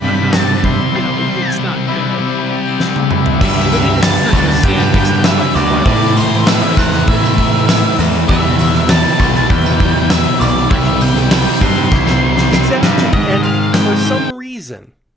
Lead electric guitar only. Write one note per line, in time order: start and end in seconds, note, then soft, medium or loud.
0.00 0.39 B5 loud
0.39 0.65 A5 loud
0.65 0.95 C6 loud
0.96 1.53 C6 medium
3.41 4.05 E5 loud
4.03 4.63 A5 loud
4.64 5.27 G5 loud
5.24 5.55 E5 loud
5.55 5.85 D5 medium
5.86 6.17 D5 loud
6.17 6.48 C5 medium
6.48 6.79 E5 medium
6.78 7.06 F#5 medium
7.08 7.95 E5 medium
8.29 8.91 E5 medium
8.89 9.50 A5 loud
9.50 10.13 G5 medium
10.10 10.39 E5 loud
10.40 10.70 D5 medium
10.71 10.99 E5 loud
11.02 11.31 G5 loud
11.32 11.63 G5 medium
11.62 12.79 C6 loud
13.13 13.42 D#5 medium
13.43 13.75 F5 loud
13.73 14.30 G5 medium